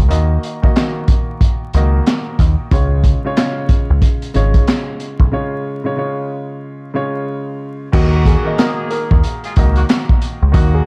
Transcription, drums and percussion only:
0.11 closed hi-hat
0.43 closed hi-hat
0.63 kick
0.76 snare, clap, closed hi-hat
1.08 kick, closed hi-hat
1.41 kick, closed hi-hat
1.73 closed hi-hat
2.06 snare, clap, closed hi-hat
2.39 kick, closed hi-hat
2.71 kick, closed hi-hat
3.04 kick, closed hi-hat
3.37 snare, clap, closed hi-hat
3.69 kick, closed hi-hat
4.02 kick, closed hi-hat
4.22 closed hi-hat
4.34 closed hi-hat
4.54 kick, closed hi-hat
4.67 snare, clap, closed hi-hat
5.00 closed hi-hat
5.20 kick
7.93 kick, crash
8.26 kick, closed hi-hat
8.58 snare, clap, closed hi-hat
8.90 closed hi-hat
9.11 kick
9.23 closed hi-hat
9.44 closed hi-hat
9.56 kick, closed hi-hat
9.76 closed hi-hat
9.89 snare, clap, closed hi-hat
10.09 kick
10.22 closed hi-hat
10.54 kick, closed hi-hat

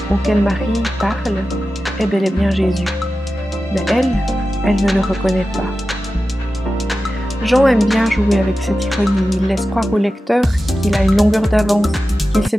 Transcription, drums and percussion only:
0.25 closed hi-hat
0.50 closed hi-hat
0.75 closed hi-hat
0.86 clap
1.00 closed hi-hat, high woodblock
1.11 clap, high woodblock
1.25 closed hi-hat
1.50 closed hi-hat
1.76 closed hi-hat
1.86 clap
2.01 closed hi-hat
2.26 closed hi-hat
2.51 closed hi-hat
2.77 closed hi-hat
2.87 clap
3.02 closed hi-hat, high woodblock
3.27 closed hi-hat
3.52 closed hi-hat
3.77 closed hi-hat
3.88 clap
4.03 closed hi-hat
4.28 closed hi-hat
4.53 closed hi-hat
4.78 closed hi-hat
4.89 clap
5.03 closed hi-hat, high woodblock
5.14 clap
5.29 closed hi-hat
5.54 closed hi-hat
5.79 closed hi-hat
5.90 clap
6.04 closed hi-hat
6.30 closed hi-hat
6.55 closed hi-hat
6.80 closed hi-hat
6.91 clap
7.05 closed hi-hat, high woodblock
7.30 closed hi-hat
7.56 closed hi-hat
7.81 closed hi-hat
7.91 clap
8.06 closed hi-hat
8.31 closed hi-hat
8.57 closed hi-hat
8.82 closed hi-hat
8.92 clap
9.07 closed hi-hat, high woodblock
9.18 clap
9.32 closed hi-hat
9.57 closed hi-hat
9.83 closed hi-hat
10.43 kick, crash, shaker
10.58 closed hi-hat, shaker
10.68 open hi-hat, shaker
10.83 closed hi-hat, shaker
10.94 kick, clap, shaker
11.08 closed hi-hat, high woodblock
11.19 open hi-hat, shaker
11.34 closed hi-hat, shaker
11.44 kick, shaker
11.59 closed hi-hat, shaker
11.69 open hi-hat, shaker
11.84 closed hi-hat, high woodblock, shaker
11.95 kick, clap, shaker
12.09 closed hi-hat
12.20 open hi-hat, shaker
12.35 closed hi-hat, high woodblock, shaker
12.45 kick

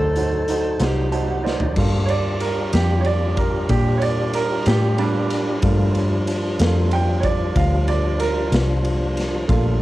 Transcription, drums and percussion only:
0.16 closed hi-hat
0.48 closed hi-hat
0.80 snare, closed hi-hat
1.12 closed hi-hat
1.46 snare
1.60 floor tom
1.76 kick, crash
2.08 ride
2.40 ride
2.73 snare, ride
3.04 ride
3.37 kick, ride
3.69 kick, ride
4.02 ride
4.33 ride
4.66 snare, ride
4.98 ride
5.30 ride
5.62 kick, ride
5.95 ride
6.27 ride
6.59 snare, ride
6.91 ride
7.23 kick, ride
7.56 kick, ride
7.88 ride
8.20 ride
8.52 snare, ride
8.85 ride
9.17 snare, ride
9.49 kick, ride

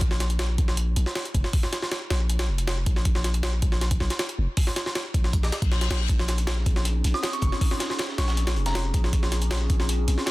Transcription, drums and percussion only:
0.01 kick, closed hi-hat
0.11 snare
0.20 snare, closed hi-hat
0.30 closed hi-hat
0.39 snare, closed hi-hat
0.58 kick, closed hi-hat
0.68 snare
0.77 closed hi-hat
0.96 closed hi-hat
1.06 snare
1.15 snare, closed hi-hat
1.25 closed hi-hat
1.34 kick, closed hi-hat
1.44 snare
1.53 kick, open hi-hat
1.63 snare
1.73 snare, closed hi-hat
1.82 snare
1.92 snare, closed hi-hat
2.10 snare, closed hi-hat
2.29 closed hi-hat
2.39 snare, closed hi-hat
2.58 closed hi-hat
2.68 snare, closed hi-hat
2.86 kick, closed hi-hat
2.96 snare
3.05 kick, closed hi-hat
3.15 snare
3.24 snare, closed hi-hat
3.34 closed hi-hat
3.43 snare, closed hi-hat
3.62 kick, closed hi-hat
3.72 snare
3.81 snare, closed hi-hat
3.91 kick, closed hi-hat
4.00 snare
4.10 snare, closed hi-hat
4.19 snare, closed hi-hat
4.29 closed hi-hat
4.57 kick, open hi-hat
4.67 snare
4.76 snare, closed hi-hat
4.86 snare
4.95 snare, closed hi-hat
5.14 kick, closed hi-hat
5.24 snare
5.33 kick, closed hi-hat
5.43 snare
5.52 snare, closed hi-hat
5.62 kick, closed hi-hat
5.72 snare
5.81 snare, closed hi-hat
5.91 snare, closed hi-hat
6.09 kick, closed hi-hat
6.19 snare
6.28 snare, closed hi-hat
6.38 closed hi-hat
6.47 snare, closed hi-hat
6.66 kick, closed hi-hat
6.76 snare
6.85 closed hi-hat
7.04 closed hi-hat
7.14 snare
7.23 snare, closed hi-hat
7.33 closed hi-hat
7.42 kick, closed hi-hat
7.52 snare
7.61 kick, closed hi-hat, open hi-hat
7.71 snare
7.80 snare, closed hi-hat
7.90 snare
7.98 snare, closed hi-hat
8.09 snare
8.18 snare, closed hi-hat
8.27 snare, closed hi-hat
8.37 closed hi-hat
8.47 snare, closed hi-hat
8.56 closed hi-hat
8.66 snare, closed hi-hat
8.75 snare, closed hi-hat
8.94 kick, closed hi-hat
9.04 snare
9.13 kick, closed hi-hat
9.23 snare
9.32 snare, closed hi-hat
9.41 closed hi-hat
9.51 snare, closed hi-hat
9.70 kick, closed hi-hat
9.80 snare
9.89 closed hi-hat
10.08 closed hi-hat
10.18 snare
10.26 snare, closed hi-hat

